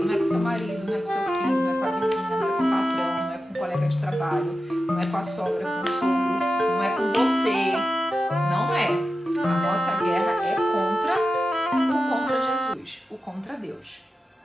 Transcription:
0.02 0.19 F4 medium
0.12 0.29 G4 medium
0.20 0.38 E4 medium
0.31 0.68 F3 medium
0.69 1.26 D5 medium
0.88 1.26 A4 medium
1.08 1.30 G4 medium
1.26 1.83 F4 medium
1.26 1.50 F4 medium
1.44 1.83 C4 medium
1.48 1.85 C5 medium
1.84 1.91 A4 medium
1.84 2.40 D5 medium
1.91 1.98 A4 medium
2.00 2.06 A4 medium
2.00 2.40 A4 medium
2.08 2.14 A4 medium
2.15 2.21 A4 medium
2.22 2.28 A4 medium
2.30 2.43 A4 medium
2.40 2.63 F4 medium
2.40 2.78 G4 medium
2.59 2.97 C4 medium
2.59 3.36 E4 medium
2.98 3.55 A5 medium
3.17 3.55 E5 medium
3.55 3.93 C5 medium
3.74 4.12 D3 medium
4.12 4.69 A#4 medium
4.31 4.69 F4 medium
4.70 5.08 E4 medium
4.89 5.27 F3 medium
5.27 5.84 D5 soft
5.46 5.84 A4 medium
5.64 5.82 D4 medium
5.82 6.00 C4 medium
5.82 6.41 F4 medium
6.01 6.40 C4 medium
6.01 6.37 F4 medium
6.40 6.99 F4 medium
6.40 6.98 D5 medium
6.60 6.98 A4 medium
6.97 7.17 D4 medium
6.97 7.36 G4 medium
7.16 7.55 C4 medium
7.16 7.48 E4 loud
7.46 7.56 F4 medium
7.54 7.77 G4 medium
7.54 8.11 A5 medium
7.73 8.11 E4 medium
7.73 8.11 E5 medium
8.11 8.29 G4 medium
8.11 8.50 C5 medium
8.30 8.69 D3 medium
8.30 9.02 F4 medium
8.68 9.26 A#4 medium
8.88 9.26 F4 medium
9.26 9.64 E4 medium
9.37 9.46 D4 medium
9.44 9.82 F3 medium
9.44 10.01 C4 medium
9.63 10.20 D5 medium
10.00 10.39 F4 medium
10.00 10.40 A4 medium
10.20 10.77 C5 medium
10.38 10.59 G4 medium
10.57 10.96 F4 medium
10.57 11.17 A4 medium
10.78 11.34 D5 medium
11.15 11.54 F4 medium
11.15 11.53 A4 medium
11.34 11.91 C5 medium
11.52 11.68 E4 medium
11.67 11.80 F4 medium
11.72 12.10 C4 medium
11.78 11.85 E4 medium
11.85 11.91 E4 medium
11.90 12.29 D4 medium
11.90 12.48 A5 medium
12.28 12.74 C4 medium
12.28 12.67 C5 medium
12.48 12.74 G5 medium

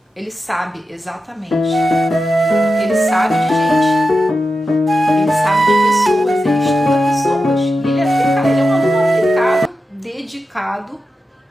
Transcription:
1.51 1.83 E3 medium
1.51 1.83 E4 medium
1.51 1.84 E5 medium
1.72 2.08 F#5 medium
1.91 2.07 E3 medium
1.91 2.07 E4 medium
1.91 2.07 E5 medium
2.10 2.43 E3 medium
2.10 2.43 E4 medium
2.10 2.91 E5 medium
2.10 2.43 E5 medium
2.50 2.82 G#3 medium
2.50 2.82 G#4 medium
2.50 2.83 B4 medium
2.89 3.22 A3 medium
2.89 3.22 A4 medium
2.89 3.22 C#5 medium
2.89 3.10 D#5 medium
3.08 3.28 F#5 medium
3.30 3.45 E3 medium
3.30 3.46 E4 medium
3.30 3.46 E5 medium
3.30 3.51 F#5 medium
3.49 3.65 E3 medium
3.49 3.65 E4 medium
3.49 3.66 E5 medium
3.49 4.28 A5 medium
3.69 4.01 D#3 medium
3.69 4.02 D#4 medium
3.69 4.02 D#5 medium
4.09 4.25 F#3 medium
4.09 4.25 F#4 medium
4.09 4.25 A4 medium
4.29 4.61 D#3 medium
4.29 4.61 D#4 medium
4.29 4.61 D#5 medium
4.67 5.00 D#3 medium
4.67 5.00 D#4 medium
4.67 5.00 D#5 medium
4.88 5.24 G#5 loud
5.07 5.23 D#3 medium
5.07 5.23 D#4 medium
5.07 5.24 D#5 medium
5.27 5.59 D#3 medium
5.27 5.59 D#4 medium
5.27 5.60 D#5 medium
5.27 5.49 A5 loud
5.48 6.08 B5 loud
5.67 5.99 G#3 medium
5.67 5.99 G#4 medium
5.67 5.99 B4 medium
6.06 6.38 F#3 medium
6.06 6.38 F#4 medium
6.06 6.38 G#4 medium
6.06 6.26 G#5 medium
6.27 6.44 F#5 medium
6.45 6.61 D3 medium
6.45 6.61 D4 medium
6.45 6.62 D5 medium
6.45 7.60 G#5 medium
6.65 6.81 D3 medium
6.65 6.81 D4 medium
6.65 6.81 D5 medium
6.86 7.18 C#3 medium
6.86 7.18 C#4 medium
6.86 7.18 C#5 medium
7.25 7.41 F3 medium
7.25 7.41 F4 medium
7.25 7.41 G#4 medium
7.44 7.76 C#3 medium
7.44 7.77 C#4 medium
7.44 7.77 C#5 medium
7.84 8.16 C#3 medium
7.84 8.16 C#4 medium
7.84 8.17 C#5 medium
8.05 8.41 F#5 medium
8.24 8.40 C#3 medium
8.24 8.40 C#4 medium
8.24 8.40 C#5 medium
8.43 8.76 C#3 medium
8.43 8.76 C#4 medium
8.43 8.76 C#5 medium
8.43 9.25 E5 medium
8.83 9.15 E3 medium
8.83 9.15 E4 medium
8.83 9.15 F#4 medium
9.21 9.54 F#3 medium
9.21 9.55 F#4 medium
9.21 9.55 A4 medium
9.21 9.43 D#5 medium
9.42 9.65 E5 medium
9.62 9.65 D3 medium

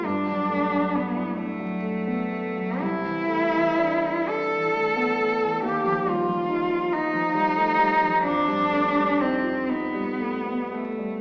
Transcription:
0.04 2.77 G2 soft
0.04 0.97 D4 soft
0.26 0.63 F#3 soft
0.49 0.85 A3 soft
0.71 1.07 F#3 soft
0.93 1.39 B3 soft
0.93 1.29 D4 soft
1.16 1.38 E4 soft
1.37 2.83 A3 soft
1.37 1.74 D4 soft
1.60 1.98 F#3 soft
1.82 2.22 A3 soft
2.07 2.32 B3 soft
2.32 2.71 A3 soft
2.56 2.80 F#3 soft
2.80 5.59 C2 soft
2.80 4.30 E4 medium
3.03 3.42 E3 soft
3.28 3.68 A3 soft
3.52 3.93 E3 soft
3.78 4.18 D4 soft
4.04 4.28 E4 soft
4.28 4.66 D4 soft
4.28 5.63 A4 medium
4.52 4.88 E3 soft
4.75 5.11 A3 soft
4.97 5.19 B3 soft
5.19 5.54 A3 soft
5.41 5.63 E3 soft
5.63 8.21 D#2 soft
5.63 6.09 G4 medium
5.84 6.19 F3 soft
6.05 6.40 G3 soft
6.05 6.94 F4 soft
6.27 6.61 F3 soft
6.49 6.83 D#4 soft
6.70 6.91 F4 soft
6.92 7.26 D#4 soft
6.92 8.24 D#4 medium
7.13 7.48 F3 soft
7.34 7.70 G3 soft
7.56 7.79 A3 soft
7.79 8.16 G3 soft
8.02 8.25 F3 soft
8.25 11.20 F2 soft
8.25 9.22 D4 medium
8.48 8.86 G3 soft
8.71 9.10 A3 soft
8.95 9.34 G3 soft
9.19 9.71 C4 soft
9.19 9.59 D#4 soft
9.44 9.69 F4 soft
9.69 10.76 B3 soft
9.69 10.10 D#4 soft
9.94 10.36 G3 soft
10.20 10.62 A3 soft
10.46 10.73 B3 soft
10.72 11.15 A3 soft
10.72 11.20 A3 soft
10.99 11.20 G3 soft

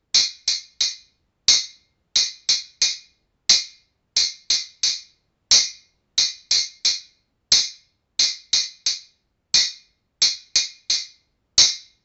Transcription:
0.14 tambourine medium
0.48 tambourine medium
0.81 tambourine soft
1.48 tambourine medium
2.16 tambourine medium
2.49 tambourine medium
2.82 tambourine soft
3.49 tambourine medium
4.16 tambourine medium
4.50 tambourine medium
4.83 tambourine soft
5.51 tambourine medium
6.18 tambourine medium
6.51 tambourine medium
6.85 tambourine soft
7.52 tambourine medium
8.19 tambourine medium
8.53 tambourine medium
8.86 tambourine soft
9.54 tambourine medium
10.22 tambourine medium
10.56 tambourine medium
10.90 tambourine soft
11.58 tambourine medium

